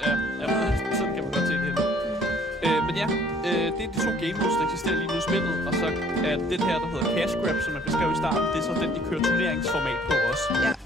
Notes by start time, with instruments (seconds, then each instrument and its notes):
0.03 tuba C2, nylon-string guitar C4, mandolin C5, riq
0.47 nylon-string guitar G4 C5 D#5, mandolin G4, riq
0.55 mandolin G4
0.62 mandolin G4
0.72 mandolin G4
0.79 mandolin G4
0.85 mandolin G4
0.91 nylon-string guitar G4 C5 D#5, mandolin G4, riq
1.01 mandolin G4
1.33 tuba F2, nylon-string guitar F3, mandolin C5, riq
1.77 nylon-string guitar F4 G#4 C5, mandolin D5, riq
2.21 nylon-string guitar F4 G#4 C5, mandolin C5, riq
2.63 tuba D#2, nylon-string guitar D#3, mandolin A#4, riq
3.07 nylon-string guitar D#4 G4 A#4, mandolin G4, riq
3.52 nylon-string guitar D#4 G4 A#4, riq
3.76 riq
3.95 tuba D#2, nylon-string guitar D#3, riq
3.99 mandolin C5
4.35 nylon-string guitar D#4, mandolin C5
4.40 nylon-string guitar C4 G4, riq
4.44 mandolin A#4
4.84 nylon-string guitar C4 D#4 G4, mandolin C5, riq
5.09 mandolin D5
5.27 tuba F2, nylon-string guitar F3, mandolin C5, riq
5.72 nylon-string guitar C4 F4 A4, mandolin G4, riq
5.78 mandolin G4
5.87 mandolin G4
5.96 mandolin G4
6.02 mandolin G4
6.09 mandolin G4
6.15 nylon-string guitar C4 F4 A4, mandolin G4, riq
6.25 mandolin G4
6.58 tuba A#1, nylon-string guitar A#3, mandolin A#4, riq
7.00 tuba A#1, nylon-string guitar A#3, riq
7.05 mandolin D5
7.44 nylon-string guitar G#4 A#4 D5, mandolin C5, riq
7.87 tuba D#2, nylon-string guitar D#3, riq
7.93 mandolin A#4
8.31 nylon-string guitar D#4 F4 G4, riq
8.36 mandolin D#5
8.54 tuba F1
8.75 tuba G1, nylon-string guitar D#4 F4 G4, riq
8.99 tuba A#1
9.19 tuba A#1, nylon-string guitar A#3
9.24 mandolin C5
9.64 nylon-string guitar A#4 C5 D5, mandolin A#4
10.08 nylon-string guitar A#4 C5 D5, mandolin C5
10.33 mandolin D5
10.50 tuba C2, nylon-string guitar C4
10.54 mandolin C5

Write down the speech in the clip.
Ja, jamen, Ja. sådan kan man godt se det henne. Mm. Øh, men ja, øh, det er de to game modes, der eksisterer lige nu i spillet. Og så er den her, der hedder Cash Grab, som jeg beskrev i starten, det er så Mhm. den, de kører turneringsformat på også. Ja.